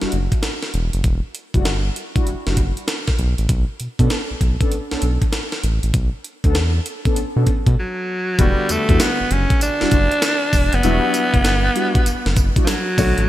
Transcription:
0.01 F#1 G3 D4 E4 F#4, snare
0.12 F#1, closed hi-hat
0.32 kick, closed hi-hat
0.43 snare, closed hi-hat
0.63 snare
0.74 E1, closed hi-hat
0.93 F#1, closed hi-hat
1.04 E1, kick, closed hi-hat
1.35 closed hi-hat
1.54 F#1 G3 D4 E4 F#4, kick, closed hi-hat
1.65 G1, snare, closed hi-hat
1.96 closed hi-hat
2.15 G3 D4 E4 F#4, kick, closed hi-hat
2.27 F#1, closed hi-hat
2.46 F#1 G3 D4 E4 F#4, snare
2.57 kick, closed hi-hat
2.77 closed hi-hat
2.88 snare, closed hi-hat
3.08 kick, snare
3.19 B1, closed hi-hat
3.38 A1, closed hi-hat
3.49 B1, kick, closed hi-hat
3.80 B2, closed hi-hat
3.99 B2 B3 C#4 D4 A4, kick, closed hi-hat
4.10 snare, closed hi-hat
4.31 B1
4.41 B1, kick, closed hi-hat
4.60 B3 C#4 D4 A4, kick, closed hi-hat
4.72 closed hi-hat
4.91 B1 B3 C#4 D4 A4, snare
5.02 B1, closed hi-hat
5.22 kick, closed hi-hat
5.33 snare, closed hi-hat
5.52 snare
5.64 A1, closed hi-hat
5.83 A1, closed hi-hat
5.94 B1, kick, closed hi-hat
6.24 closed hi-hat
6.44 D2 B3 C#4 D4 A4, kick, closed hi-hat
6.55 E2, snare, closed hi-hat
6.86 closed hi-hat
7.05 B3 C#4 D4 A4, kick, closed hi-hat
7.16 closed hi-hat
7.36 B2 B3 C#4 D4 A4
7.47 kick, closed hi-hat
7.67 B2, kick, closed hi-hat
7.79 F#3
8.39 E1 D3 G3 B3 F#4, kick, closed hi-hat, tambourine
8.69 E2 A3, closed hi-hat, tambourine
8.89 E2 G3 D4 E4 F#4, kick, closed hi-hat
9.00 B3, snare, closed hi-hat, tambourine
9.20 F#1
9.31 F#1 C#4, closed hi-hat
9.50 kick, closed hi-hat
9.61 D4, closed hi-hat, tambourine
9.80 F#1 G3 D4 E4 F#4, snare
9.91 F#1, kick, closed hi-hat, tambourine
10.12 closed hi-hat
10.22 snare, closed hi-hat, tambourine
10.53 E1, kick, open hi-hat, tambourine
10.73 F#1 B3, closed hi-hat
10.83 E1 F#3 G3 B3 D4 E4 F#4, closed hi-hat, tambourine
11.14 closed hi-hat, tambourine
11.34 F#1, kick, closed hi-hat
11.45 G1, snare, closed hi-hat, tambourine
11.75 G3 D4 E4 F#4, closed hi-hat
11.95 kick, closed hi-hat
12.06 F#1, closed hi-hat, tambourine
12.26 F#1, snare
12.36 kick, closed hi-hat, tambourine
12.56 G3 D4 E4 F#4, kick, closed hi-hat
12.64 F3, snare, closed hi-hat, tambourine
12.68 F#3
12.97 B1 D3 A3 F#4 C#5, kick, open hi-hat, tambourine
13.18 A1, closed hi-hat

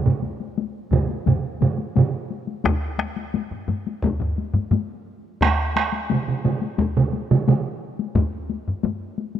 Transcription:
0.06 taiko low-mid, taiko mid
0.23 taiko high
0.40 taiko high
0.58 taiko high
0.91 taiko, taiko low-mid, taiko mid, taiko high
1.09 taiko high
1.26 taiko, taiko low-mid, taiko mid, taiko high
1.61 taiko low-mid, taiko mid, taiko high
1.78 taiko high
1.96 taiko low-mid, taiko mid, taiko high
2.30 taiko high
2.47 taiko high
2.64 taiko rim, taiko, taiko high
2.98 taiko rim, taiko high
3.16 taiko high
3.34 taiko low-mid, taiko high
3.52 taiko low-mid
3.68 taiko low-mid, taiko high
3.87 taiko high
4.04 taiko, taiko high
4.20 taiko low-mid
4.38 taiko high
4.54 taiko low-mid, taiko high
4.71 taiko low-mid, taiko high
5.41 taiko rim, taiko, taiko high
5.76 taiko rim, taiko high
5.92 taiko high
6.10 taiko mid, taiko high
6.28 taiko mid
6.44 taiko mid, taiko high
6.62 taiko high
6.78 taiko, taiko high
6.97 taiko mid
7.13 taiko high
7.31 taiko mid, taiko high
7.48 taiko mid, taiko high
7.99 taiko high
8.15 taiko, taiko low-mid, taiko high
8.50 taiko high
8.68 taiko low-mid
8.83 taiko low-mid, taiko high
9.18 taiko high
9.35 taiko high

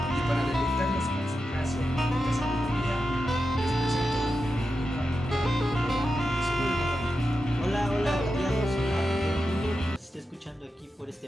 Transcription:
Already playing: D#4
0.08 F1 F2 C3 F4
0.22 A#1 F2 D3
0.51 B1 F2 D3 E4
0.65 C2 C3 G3
0.93 E2 C3 A3
1.08 G2 C3 G3
1.37 C3 G3
1.52 F1 F2 C3
1.81 F1 F2 C3
1.95 A#1 F2 D3 D#4
2.11 C4
2.24 A#1 F2 D3
2.39 A1 F2 D3 D#4
2.68 A1 F2 D3 F4
2.82 A1 F2 C3
3.12 F2 C3
3.26 F1 F2 C3 C5
3.55 F1 F2 C3 A4
3.69 A#1 F2 D3
3.98 A#1 F2 D3
4.13 A1 F2 D3
4.42 A1 F2 D3
4.56 A1 F2 C3
4.85 F2 C3
4.99 F1 F2 C3
5.28 F1 F2 C3 G#4
5.42 A#1 F2 D3 C5
5.61 G#4
5.71 A#1 F2 D3 F4
5.86 A1 F2 D3 C4
6.04 D#4
6.15 A1 F2 D3 F4
6.29 A1 F2 C3
6.59 F2 C3
6.74 F1 F2 C3
7.02 F1 F2 C3
7.17 A#1 F2 D3
7.46 A#1 F2 D3
7.61 A1 F2 D3
7.89 A1 F2 D3
8.04 A1 F2 C3 D4
8.21 A3
8.34 F2 C3 D4
8.48 C2 C3 G3 A3
8.64 G3
8.77 C2 C3 G3
8.91 F2 C3 A3
9.20 F2 C3 A3
9.35 E2 C3 A3
9.63 E2 C3 A3
9.77 E2 C3 G3

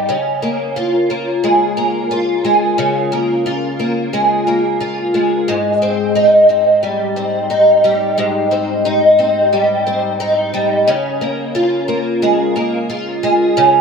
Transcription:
Already playing: G3 C4 D#4
0.09 C#3
0.42 A#3
0.76 F4
1.10 A#3
1.44 G#3
1.77 A#3
2.11 F4
2.45 G#3
2.78 C#3
3.12 A#3
3.46 F4
3.79 A#3
4.13 G#3
4.47 A#3
4.81 F4
5.14 G#3
5.48 G#2
5.82 C4
6.15 D#4
6.49 C4
6.83 G3
7.16 C4
7.50 D#4
7.84 G3
8.18 G#2
8.51 C4
8.85 D#4
9.19 C4
9.53 G3
9.87 C4
10.20 D#4
10.54 G3
10.88 C#3
11.21 A#3
11.55 F4
11.88 A#3
12.22 G#3
12.56 A#3
12.90 F4
13.23 G#3
13.57 C#3

